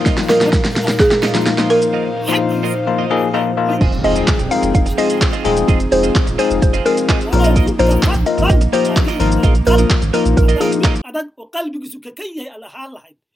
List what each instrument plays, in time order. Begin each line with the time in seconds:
Already playing: analog synth pad A#2 F3 D#4 A#4 F5, tine electric piano F3 A#3 D#4 F4
0.05 clean electric guitar D#4 F4 A#4 D#5, kick, snare, closed hi-hat, shaker
0.17 muted clean electric guitar stroke, snare, closed hi-hat, shaker
0.29 clean electric guitar D#4 F4 A#4 D#5, marimba A#4, snare, open hi-hat, shaker
0.41 clean electric guitar D#4 F4 A#4 D#5, snare, closed hi-hat, shaker
0.52 muted clean electric guitar stroke, kick, snare, closed hi-hat, shaker
0.64 muted clean electric guitar stroke, snare, closed hi-hat, shaker
0.76 snare, open hi-hat, shaker
0.88 muted clean electric guitar stroke, snare, shaker
0.99 marimba G#4, muted clean electric guitar stroke, kick, snare, closed hi-hat, shaker
1.11 muted clean electric guitar stroke, snare, closed hi-hat, shaker
1.23 clean electric guitar D#4 F4 A#4 D#5, snare, open hi-hat, shaker
1.34 tine electric piano F3 A#3 D#4 F4, clean electric guitar D#4 F4 A#4 D#5, snare, closed hi-hat, shaker
1.46 muted clean electric guitar stroke, snare, closed hi-hat, shaker
1.58 tine electric piano F3 A#3 D#4 F4, clean electric guitar D#4 F4 A#4 D#5, snare, closed hi-hat, shaker
1.70 clean electric guitar D#4 F4 A#4 D#5, marimba A#4, analog synth pad C5, open hi-hat, shaker
1.82 closed hi-hat, shaker
1.93 clean electric guitar D#4 F4 A#4 D#5
2.05 muted clean electric guitar stroke
2.17 muted clean electric guitar stroke
2.28 tine electric piano F3 A#3 D#4 F4, clean electric guitar D#4 F4 A#4 D#5
2.40 muted clean electric guitar stroke
2.52 muted clean electric guitar stroke
2.63 clean electric guitar D#4 F4 A#4 D#5
2.75 muted clean electric guitar stroke
2.87 tine electric piano F3 A#3 D#4 F4, muted clean electric guitar stroke
2.98 clean electric guitar D#4 F4 A#4 D#5
3.10 tine electric piano F3 A#3 D#4 G#4, clean electric guitar D#4 F4 A#4 D#5
3.22 muted clean electric guitar stroke
3.34 tine electric piano F3 A#3 D#4 F4, clean electric guitar D#4 F4 A#4 D#5
3.45 muted clean electric guitar stroke
3.57 tine electric piano F3 A#3 D#4 F4, muted clean electric guitar stroke
3.69 clean electric guitar D#4 F4 A#4 D#5
3.81 sub bass F1, analog synth pad F3 C4 D#4 G#4 G5, clean electric guitar C4 F4 G#4 D#5, kick, closed hi-hat, crash, impact, shaker
3.92 muted clean electric guitar stroke, closed hi-hat, shaker
4.04 sub bass F1, tine electric piano G#3 C4 D#4 F4 G#4, clean electric guitar C4 F4 G#4 D#5, synth pluck D#5, open hi-hat, shaker
4.16 clean electric guitar C4 F4 G#4 D#5, closed hi-hat, shaker
4.27 muted clean electric guitar stroke, kick, clap, closed hi-hat, shaker
4.39 sub bass D#1, muted clean electric guitar stroke, closed hi-hat, shaker
4.51 tine electric piano G#3 C4 D#4 F4 A#4, synth pluck F5, open hi-hat, shaker
4.63 sub bass F1, muted clean electric guitar stroke, closed hi-hat, shaker
4.74 sub bass F1, synth pluck F5, muted clean electric guitar stroke, kick, closed hi-hat, shaker
4.86 muted clean electric guitar stroke, closed hi-hat, shaker
4.98 tine electric piano G#3 C4 D#4 F4 G#4, clean electric guitar C4 F4 G#4 D#5, synth pluck D#5, open hi-hat, shaker
5.09 clean electric guitar C4 F4 G#4 D#5, closed hi-hat, shaker
5.21 muted clean electric guitar stroke, kick, clap, closed hi-hat, shaker
5.33 clean electric guitar C4 F4 G#4 D#5, closed hi-hat, shaker
5.44 sub bass D#1, tine electric piano G#3 C4 D#4 F4 G#4, clean electric guitar C4 F4 G#4 D#5, open hi-hat, shaker
5.56 muted clean electric guitar stroke, closed hi-hat, shaker
5.68 sub bass F1, clean electric guitar C4 F4 G#4 D#5, analog synth pad F4, kick, closed hi-hat, shaker
5.80 muted clean electric guitar stroke, closed hi-hat, shaker
5.91 sub bass F1, tine electric piano G#3 C4 D#4 F4 G#4, synth pluck C5, muted clean electric guitar stroke, open hi-hat, shaker
6.03 clean electric guitar C4 F4 G#4 D#5, closed hi-hat, shaker
6.15 muted clean electric guitar stroke, kick, clap, closed hi-hat, shaker
6.27 sub bass D#1, muted clean electric guitar stroke, closed hi-hat, shaker
6.38 tine electric piano G#3 C4 D#4 F4 G#4, clean electric guitar C4 F4 G#4 D#5, synth pluck C5, open hi-hat, shaker
6.50 sub bass F1, muted clean electric guitar stroke, closed hi-hat, shaker
6.62 sub bass F1, synth pluck C5, muted clean electric guitar stroke, kick, closed hi-hat, shaker
6.73 clean electric guitar C4 F4 G#4 D#5, closed hi-hat, shaker
6.85 tine electric piano G#3 C4 D#4 F4 G#4, clean electric guitar C4 F4 G#4 D#5, synth pluck A#4, open hi-hat, shaker
6.97 muted clean electric guitar stroke, closed hi-hat, shaker
7.09 clean electric guitar C4 F4 G#4 D#5, kick, clap, closed hi-hat, shaker
7.20 muted clean electric guitar stroke, closed hi-hat, shaker
7.32 sub bass A#1, tine electric piano F3 A#3 D#4 F4 A#4, analog synth pad A#3, muted clean electric guitar stroke, open hi-hat, shaker
7.44 clean electric guitar A#3 F4 A#4 D#5, closed hi-hat, shaker
7.56 clean electric guitar A#3 F4 A#4 D#5, kick, closed hi-hat, shaker
7.67 muted clean electric guitar stroke, closed hi-hat, shaker
7.79 sub bass A#1, tine electric piano F3 A#3 D#4 F4 A#4, clean electric guitar A#3 F4 A#4 D#5, synth pluck C5, open hi-hat, shaker
7.91 clean electric guitar A#3 F4 A#4 D#5, closed hi-hat, shaker
8.02 muted clean electric guitar stroke, kick, clap, closed hi-hat, shaker
8.14 sub bass A#1, muted clean electric guitar stroke, closed hi-hat, shaker
8.26 tine electric piano F3 A#3 D#4 F4 A#4, synth pluck D#5, open hi-hat, shaker
8.38 sub bass G#1, muted clean electric guitar stroke, closed hi-hat, shaker
8.49 sub bass A#1, synth pluck D#5, muted clean electric guitar stroke, kick, closed hi-hat, shaker
8.61 muted clean electric guitar stroke, closed hi-hat, shaker
8.73 tine electric piano F3 A#3 D#4 F4 G4, clean electric guitar A#3 F4 A#4 D#5, synth pluck C5, open hi-hat, shaker
8.84 clean electric guitar A#3 F4 A#4 D#5, closed hi-hat, shaker
8.96 muted clean electric guitar stroke, kick, clap, closed hi-hat, shaker
9.08 clean electric guitar A#3 F4 A#4 D#5, closed hi-hat, shaker
9.20 sub bass G#1, tine electric piano F3 A#3 D#4 F4 A#4, clean electric guitar A#3 F4 A#4 D#5, open hi-hat, shaker
9.31 muted clean electric guitar stroke, closed hi-hat, shaker
9.43 sub bass A#1, clean electric guitar A#3 F4 A#4 D#5, kick, closed hi-hat, shaker
9.55 muted clean electric guitar stroke, closed hi-hat, shaker
9.67 sub bass A#1, tine electric piano F3 A#3 D#4 F4 A#4, synth pluck A#4, muted clean electric guitar stroke, open hi-hat, shaker
9.78 clean electric guitar A#3 F4 A#4 D#5, closed hi-hat, shaker
9.90 muted clean electric guitar stroke, kick, clap, closed hi-hat, shaker
10.02 sub bass G#1, muted clean electric guitar stroke, closed hi-hat, shaker
10.13 tine electric piano F3 A#3 D#4 F4 A#4, clean electric guitar A#3 F4 A#4 D#5, synth pluck A#4, open hi-hat, shaker
10.25 sub bass A#1, muted clean electric guitar stroke, closed hi-hat, shaker
10.37 sub bass A#1, synth pluck A#4, muted clean electric guitar stroke, kick, closed hi-hat, shaker
10.48 clean electric guitar A#3 F4 A#4 D#5, closed hi-hat, shaker
10.60 tine electric piano F3 A#3 D#4 F4 A#4, clean electric guitar A#3 F4 A#4 D#5, synth pluck G#4, open hi-hat, shaker
10.72 muted clean electric guitar stroke, closed hi-hat, shaker
10.84 clean electric guitar A#3 F4 A#4 D#5, kick, clap, closed hi-hat, shaker
10.95 muted clean electric guitar stroke, closed hi-hat, shaker